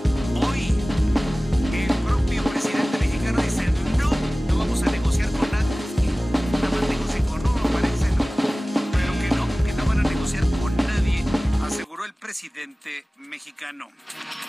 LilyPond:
<<
  \new Staff \with { instrumentName = "Detuned saw bass" } { \clef bass \time 4/4 \key f \minor \tempo 4 = 162 f,,8 bes,,4 f,,4 ees,,4. | f,,8 bes,,4 f,,4 r4. | f,,8 bes,,4 f,,4 r4. | f,,8 bes,,4 f,,4 r4. |
f,,8 bes,,4 f,,4 ees,,4. | f,,8 bes,,4 f,,8 r2 | f,,8 bes,,4 f,,4 ees,,4. | f,,8 bes,,4 f,,4 r4. | }
  \new DrumStaff \with { instrumentName = "Drums" } \drummode { \time 4/4 <hh hho bd>16 <hh sn>16 <hh hho>8 <hh hho sn>16 sn16 <hh hho>16 bd16 <hh hho>16 sn16 <hh hho bd>16 bd16 <hh hho sn>16 sn16 <hh hho>8 | <hh hho bd>16 sn16 <hh hho>16 hh16 <hh hho sn>8 <hh hho bd sn>16 <hh bd>16 <hh hho>16 sn16 <hh hho sn>16 <hho sn>16 <hh hho sn>16 <hho sn>32 <hho sn>32 <hh hho sn>16 <hh hho sn>16 | <hh hho bd>16 <hh sn>16 <hh hho>8 <hh hho sn>16 sn16 <hh hho sn>16 bd16 <hh hho>16 sn16 <hh hho bd>16 bd16 <hh hho sn>16 sn16 <hh hho>8 | <hh hho bd>16 sn16 <hh hho>16 hh16 <hh hho sn>8 <hh hho bd>16 <hh bd>16 <hh hho>16 sn16 <hh hho sn>16 bd16 <hh hho bd sn>32 <hh sn>32 <hh sn>32 <hh sn>32 <hh hho sn>16 hh16 |
<hh hho bd>16 <hh sn>16 <hh hho>8 <hh hho sn>16 sn16 <hh hho sn>16 <hho sn>16 <hh hho sn>16 <hho sn>16 <hh hho sn>16 sn16 <hh hho sn>16 bd16 <hh hho>8 | <hh hho bd>16 sn16 <hh hho sn>32 <hho sn>32 <hh hho sn>16 <hh hho sn>8 <hh hho bd sn>16 <hh bd sn>16 <hh hho sn>16 <hh sn>16 <hh hho sn>32 <hho sn>32 <hho sn>16 hh16 <hh hho>16 <hh hho sn>8 | <cymc hh hho bd>16 <hh sn>16 <hh hho>8 <hh hho sn>16 sn16 <hh hho sn>16 bd16 <hh hho>16 sn16 <hh hho bd>16 bd16 <hh hho sn>16 sn16 <hh hho>8 | <hh hho bd>16 sn16 <hh hho>16 hh16 <hh hho sn>8 <hh hho bd>16 <hh bd>16 <hh hho>16 sn16 <hh hho sn>16 bd16 <hh hho bd sn>16 sn16 <hh hho sn>16 hh16 | }
>>